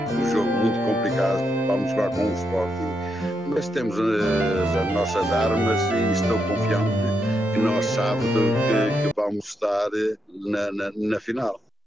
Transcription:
Already playing: flute F5
0.06 harpsichord D4 G4, flute A#4
0.10 cello A#2, harpsichord A#2, violin G4
0.44 flute C5
0.77 flute D5
1.08 harpsichord C4 G4 A#4
1.12 cello C3, harpsichord C3, violin C5, flute E5
1.46 flute C5
1.81 flute E5
2.12 harpsichord C4 F4 A4, flute F5
2.16 cello F2, harpsichord F2, violin A4
3.20 cello F3, harpsichord F3
4.18 cello D2, harpsichord D4 F4 A4
4.23 harpsichord D2, flute A4, violin D5
4.40 violin F5
4.56 harpsichord E2, cello E2, violin E5
4.74 violin G5
4.89 cello F2, harpsichord F2, violin F5
5.08 violin A5
5.20 cello E2, harpsichord C#4 G4, violin G5
5.24 harpsichord E2, flute G4
5.41 violin E5
5.57 cello G2, harpsichord G2, violin F#5
5.91 cello F#2, harpsichord F#2, violin E5
6.20 cello F2, harpsichord D4 F4 A4, violin D5
6.24 harpsichord F2, flute F4
6.32 violin E5
6.40 violin D5
6.48 violin E5
6.56 cello A2, harpsichord A2, violin D5
6.63 violin E5
6.71 violin D5
6.79 violin E5
6.86 cello G2, violin D5
6.91 harpsichord G2
7.22 cello A2, harpsichord A2, flute A4, violin C5
7.56 cello A#2, harpsichord A#2
7.89 cello C3, harpsichord C3
8.19 cello A#2, harpsichord D4 F4 A#4, violin A#4, flute D5
8.23 harpsichord A#2
8.55 cello C3, harpsichord C3, violin C5
8.73 violin E5
8.88 cello D3, harpsichord D3, violin D5

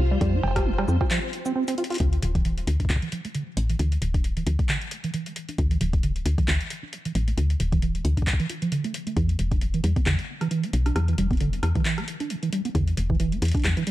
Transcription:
Already playing: string machine F4 G4 C5
0.00 fm bass C2
0.11 acid bass G3
0.21 fm bass F2, acid bass G3, kick, closed hi-hat
0.34 acid bass F4
0.43 fm bass F1, cowbell
0.48 cowbell
0.51 cowbell
0.56 acid bass G4, kick, cross-stick, closed hi-hat, cowbell
0.58 cowbell
0.63 acid bass F3, cowbell
0.78 acid bass G3, cross-stick, cowbell
0.88 fm bass F2, acid bass C4, cabasa
1.01 acid bass F4, kick, cross-stick, cowbell
1.11 acid bass F3, clap, closed hi-hat
1.33 closed hi-hat
1.46 acid bass C4, cabasa
1.55 acid bass C4
1.68 acid bass C4, closed hi-hat, cabasa
1.78 acid bass F4, closed hi-hat
1.84 closed hi-hat
1.90 acid bass F4, closed hi-hat
1.92 closed hi-hat
1.94 closed hi-hat
1.96 closed hi-hat
1.98 closed hi-hat
2.00 fm bass D2, acid bass D3, kick, closed hi-hat
2.13 closed hi-hat
2.23 fm bass D1, closed hi-hat
2.35 acid bass E3, kick, closed hi-hat
2.45 acid bass E3, closed hi-hat
2.58 acid bass A3, closed hi-hat
2.67 fm bass D2, closed hi-hat
2.80 acid bass D4, kick, closed hi-hat
2.85 kick
2.90 fm bass D2, acid bass D3, kick, clap, closed hi-hat
2.96 kick
3.02 acid bass E3, closed hi-hat
3.12 acid bass F3, closed hi-hat
3.25 acid bass A3, closed hi-hat
3.35 acid bass D3, closed hi-hat
3.57 fm bass A1, closed hi-hat
3.69 acid bass E3, closed hi-hat
3.79 fm bass D2, acid bass E3, closed hi-hat
3.92 acid bass A3, closed hi-hat
4.02 fm bass D1, closed hi-hat
4.14 acid bass D4, kick, closed hi-hat
4.24 acid bass D3, closed hi-hat
4.37 acid bass E3, closed hi-hat
4.46 fm bass D2, acid bass F3, closed hi-hat
4.59 acid bass A3, kick, closed hi-hat
4.69 acid bass D3, clap, closed hi-hat
4.81 closed hi-hat
4.91 closed hi-hat
5.04 acid bass E3, closed hi-hat
5.14 acid bass E3, closed hi-hat
5.26 acid bass A3, closed hi-hat
5.36 closed hi-hat
5.49 acid bass D4, closed hi-hat
5.58 fm bass D2, kick, closed hi-hat
5.71 acid bass E3, closed hi-hat
5.81 fm bass D1, acid bass F3, closed hi-hat
5.93 acid bass A3, kick, closed hi-hat
6.03 acid bass D3, closed hi-hat
6.16 closed hi-hat
6.26 fm bass D2, closed hi-hat
6.38 acid bass E3, kick, closed hi-hat
6.48 fm bass D2, acid bass E3, clap, closed hi-hat
6.61 acid bass A3, closed hi-hat
6.70 closed hi-hat
6.83 acid bass D4
6.93 acid bass D3, closed hi-hat
7.05 acid bass E3, closed hi-hat
7.15 fm bass A1, acid bass F3, closed hi-hat
7.28 acid bass A3, closed hi-hat
7.38 fm bass D2, acid bass D3, closed hi-hat
7.50 closed hi-hat
7.60 fm bass D1, closed hi-hat
7.72 acid bass E3, kick, closed hi-hat
7.82 acid bass E3, closed hi-hat
7.95 acid bass A3, closed hi-hat
8.05 fm bass D2, closed hi-hat
8.17 acid bass D4, kick, closed hi-hat
8.22 kick
8.27 acid bass D3, kick, clap, closed hi-hat
8.33 kick
8.40 acid bass E3, closed hi-hat
8.49 acid bass F4, closed hi-hat
8.62 acid bass F3, closed hi-hat
8.72 acid bass D3, closed hi-hat
8.84 acid bass A3, closed hi-hat
8.94 closed hi-hat
9.07 acid bass A3, closed hi-hat
9.17 fm bass E2, acid bass E3, kick, closed hi-hat
9.29 acid bass B3, closed hi-hat
9.39 fm bass E1, closed hi-hat
9.52 acid bass D4, kick, closed hi-hat
9.61 acid bass D3, closed hi-hat
9.74 acid bass E3, closed hi-hat
9.84 fm bass E2, acid bass G3, closed hi-hat
9.96 acid bass B3, kick, closed hi-hat
10.06 fm bass E2, acid bass D3, clap, closed hi-hat
10.19 closed hi-hat
10.41 acid bass E3, cross-stick, closed hi-hat
10.51 acid bass E3, closed hi-hat
10.63 acid bass B3, closed hi-hat
10.73 fm bass B1, closed hi-hat
10.86 acid bass D4, cross-stick, closed hi-hat
10.96 fm bass E2, acid bass D3, cross-stick, closed hi-hat
11.08 acid bass E3, closed hi-hat
11.18 fm bass E1, acid bass G3, closed hi-hat
11.31 acid bass B3, kick, closed hi-hat
11.33 closed hi-hat
11.37 closed hi-hat
11.40 acid bass D3, closed hi-hat
11.53 closed hi-hat
11.63 fm bass E2, cross-stick, closed hi-hat
11.75 acid bass E3, kick, closed hi-hat
11.85 acid bass E3, clap, closed hi-hat
11.98 acid bass B3, cross-stick, closed hi-hat
12.08 closed hi-hat
12.20 acid bass D4, closed hi-hat
12.30 acid bass D3, closed hi-hat
12.43 acid bass E3, closed hi-hat
12.52 acid bass G3, closed hi-hat
12.65 acid bass B3, closed hi-hat
12.75 fm bass E2, acid bass D3, kick, closed hi-hat
12.87 closed hi-hat
12.97 fm bass E1, closed hi-hat
13.10 acid bass E3, kick
13.20 acid bass E3, closed hi-hat
13.32 acid bass B3, closed hi-hat
13.42 fm bass E2, closed hi-hat
13.45 closed hi-hat
13.48 closed hi-hat
13.51 closed hi-hat
13.55 acid bass D4, kick, closed hi-hat
13.57 closed hi-hat
13.60 closed hi-hat
13.62 clap, closed hi-hat
13.64 fm bass E2, acid bass D3, closed hi-hat
13.77 acid bass E3, closed hi-hat
13.87 acid bass G3, closed hi-hat

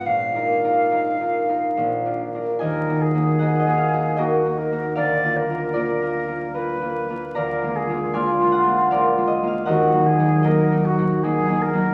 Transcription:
Already playing: harp F4
0.06 harp A#1, flute F5
0.35 harp D#4 F4 A#4
0.64 harp D#4 F4 A#4
0.91 harp D#4 F4 A#4
1.20 harp D#4 F4 A#4
1.49 harp D#4 F4 A#4
1.77 harp A#1
2.06 harp D4 F4 A#4
2.34 harp D4 F4 A#4
2.59 harp D#2 D#5 G#5, flute A#4
2.88 harp A#3 D#4 F#4
3.01 flute G#4
3.15 harp A#3 D#4 F#4
3.39 harp A#3 D#4 F#4 A#4 D#5 F#5
3.59 harp D#5
3.67 harp A#3 D#4 F#4
3.78 harp F5
3.93 harp A#3 D#4 F#4
4.17 harp A#3 D#4 F#4 A#4 D#5, flute F#4
4.45 harp A#3 D#4 F#4
4.57 flute A#4
4.72 harp A#3 D#4 F#4
4.96 harp D2 A#4 D5 F5, flute D5
5.23 harp A#3 F4
5.36 flute A#4
5.50 harp A#3 F4
5.74 harp A#3 F4 A#4 D5
6.02 harp A#3 F4
6.28 harp A#3 F4
6.54 harp A#3 F4, flute B4
6.81 harp A#3 F4
7.10 harp A#3 F4
7.35 harp D2 D5 F5 A#5, flute A#4
7.63 harp G#3 A#3 F4
7.75 flute G#4
7.89 harp G#3 A#3 F4
8.13 harp G#3 A#3 F4 D5 F5 G#5, flute F4
8.41 harp G#3 A#3 F4
8.52 harp F#5
8.67 harp G#3 A#3 F4
8.91 harp G#3 A#3 F4 A#4 D5 F5
9.17 harp G#3 A#3 F4
9.27 harp D#5
9.42 harp G#3 A#3 F4
9.47 harp F5
9.65 harp D#2 A#4 D#5 F#5, flute F#4
9.93 harp F#3 A#3 D#4
10.06 flute G#4
10.19 harp F#3 A#3 D#4
10.43 harp F#3 A#3 D#4 F#4 A#4 D#5, flute A#4
10.72 harp F#3 A#3 D#4
10.85 flute F#4
10.97 harp F#3 A#3 D#4
11.23 harp F#3 A#3 D#4, flute G#4
11.48 harp F#3 A#3 D#4
11.62 flute A#4
11.73 harp F#3 A#3 D#4

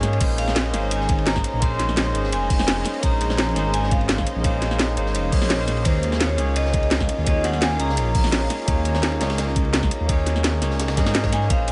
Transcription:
Already playing: detuned saw bass G#2, analog synth pad G#3 C#4 F4, tine electric piano A#3 C#4 D#4 G#4 C#5 D#5
0.03 snare, closed hi-hat
0.13 ride
0.18 detuned saw bass A#1, analog synth pad G#3 C#4 D#4 C5, tine electric piano A#3 C#4 D#4 G#4, kick, closed hi-hat, crash, ride
0.23 tine electric piano C5
0.38 vibraphone F5, closed hi-hat, ride
0.48 snare
0.55 snare, closed hi-hat, ride
0.66 ride
0.71 detuned saw bass G#1, tine electric piano A#3 C#4 D#4, snare, closed hi-hat, ride
0.75 tine electric piano G#4 C5
0.91 vibraphone G#5, closed hi-hat, ride
1.01 snare
1.09 kick, closed hi-hat, ride
1.18 ride
1.27 vibraphone A#5, snare, closed hi-hat, ride
1.36 kick, snare
1.44 closed hi-hat, ride
1.54 detuned saw bass A#1
1.59 tine electric piano A#3 C#4 D#4 G#4, vibraphone C6, kick, closed hi-hat, ride
1.65 tine electric piano C5
1.79 snare, closed hi-hat, ride
1.89 snare
1.97 snare, closed hi-hat, ride
2.12 detuned saw bass G#1, tine electric piano A#3 C#4 D#4 G#4, closed hi-hat, ride
2.18 tine electric piano C5
2.24 snare
2.32 detuned saw bass F1, vibraphone G#5, closed hi-hat, ride
2.50 kick, closed hi-hat, open hi-hat
2.59 snare
2.68 snare, closed hi-hat, ride
2.84 snare, closed hi-hat, ride
2.94 ride
3.00 detuned saw bass A#1, tine electric piano A#3 C#4 D#4 G#4, vibraphone A#5, kick, closed hi-hat, ride
3.06 tine electric piano C5
3.21 closed hi-hat, ride
3.30 snare
3.38 snare, closed hi-hat, ride
3.49 ride
3.53 detuned saw bass G#1, tine electric piano A#3 C#4 D#4 G#4, snare, closed hi-hat, ride
3.59 tine electric piano C5
3.74 vibraphone G#5, closed hi-hat, ride
3.84 snare
3.91 vibraphone F5, kick, closed hi-hat, ride
4.01 ride
4.09 snare, closed hi-hat, ride
4.18 kick, snare
4.26 closed hi-hat, ride
4.36 detuned saw bass A#1
4.42 tine electric piano A#3 C#4 D#4 G#4, kick, closed hi-hat, ride
4.47 tine electric piano C5
4.62 snare, closed hi-hat, ride
4.71 snare
4.79 snare, closed hi-hat, ride
4.96 detuned saw bass G#1, tine electric piano A#3 C#4 D#4 G#4 C5, closed hi-hat, ride
5.06 snare
5.15 detuned saw bass F1, closed hi-hat, ride
5.31 detuned saw bass C2, tine electric piano A#3 C#4 D#4 G#4 C#5, kick, closed hi-hat, open hi-hat
5.42 detuned saw bass A#1, snare
5.50 snare, closed hi-hat, ride
5.58 tine electric piano A#3 C#4 D#4 G#4 C5
5.67 snare, closed hi-hat, ride
5.77 ride
5.83 detuned saw bass D#2, tine electric piano A#3 C#4 D#4 G#4, analog synth pad C#4 F4, vibraphone C5, kick, closed hi-hat, ride
5.88 tine electric piano D#5
6.03 closed hi-hat, ride
6.12 snare
6.20 vibraphone C#5, snare, closed hi-hat, ride
6.29 ride
6.36 detuned saw bass C#2, tine electric piano A#3 C#4 D#4 G#4, snare, closed hi-hat, ride
6.41 tine electric piano C#5
6.56 vibraphone D#5, closed hi-hat, ride
6.65 snare
6.74 kick, closed hi-hat, ride
6.83 ride
6.91 snare, closed hi-hat, ride
7.00 kick, snare
7.09 closed hi-hat, ride
7.18 detuned saw bass D#2
7.24 tine electric piano A#3 C#4 D#4 G#4, vibraphone D#5, kick, closed hi-hat, ride
7.29 tine electric piano C#5
7.44 vibraphone F#5, snare, closed hi-hat, ride
7.53 snare
7.62 vibraphone G#5, snare, closed hi-hat, ride
7.77 detuned saw bass C#2, tine electric piano A#3 C#4 D#4, vibraphone A#5, closed hi-hat, ride
7.81 tine electric piano G#4 C#5
7.89 snare
7.97 detuned saw bass A#1, closed hi-hat, ride
8.15 kick, closed hi-hat, open hi-hat
8.24 snare
8.32 snare, closed hi-hat, ride
8.50 snare, closed hi-hat, ride
8.59 ride
8.65 detuned saw bass D#2, tine electric piano A#3 C#4 D#4 G#4, kick, closed hi-hat, ride
8.70 tine electric piano C#5
8.85 closed hi-hat, ride
8.95 snare
9.03 snare, closed hi-hat, ride
9.12 ride
9.18 detuned saw bass C#2, tine electric piano A#3 C#4 D#4 G#4, snare, closed hi-hat, ride
9.23 tine electric piano C#5
9.30 snare, ride
9.38 snare, closed hi-hat, ride
9.47 snare
9.56 kick, closed hi-hat, ride
9.65 ride
9.73 snare, closed hi-hat, ride
9.83 kick, snare
9.91 closed hi-hat, ride
10.01 detuned saw bass D#2
10.06 tine electric piano A#3 C#4 D#4, kick, closed hi-hat, ride
10.10 tine electric piano G#4 C#5
10.26 snare, closed hi-hat, ride
10.36 snare
10.44 snare, closed hi-hat, ride
10.61 detuned saw bass C#2, tine electric piano A#3 C#4 D#4 G#4 C#5, snare, closed hi-hat, ride
10.71 snare
10.80 snare, closed hi-hat, ride
10.88 snare, ride
10.96 detuned saw bass G#2, tine electric piano A#3 C#4 D#4 G#4 D#5, kick, snare, closed hi-hat, ride
11.06 snare, ride
11.14 detuned saw bass G#2, snare, closed hi-hat, ride
11.23 tine electric piano A#3 C#4 D#4 G#4 C#5, kick, snare, ride
11.32 vibraphone G#5, snare, closed hi-hat, ride
11.41 snare
11.47 detuned saw bass A#1, tine electric piano A#3 C#4 D#4, vibraphone F5, kick, closed hi-hat, ride
11.51 tine electric piano G#4 C5
11.68 vibraphone G#5, closed hi-hat, ride

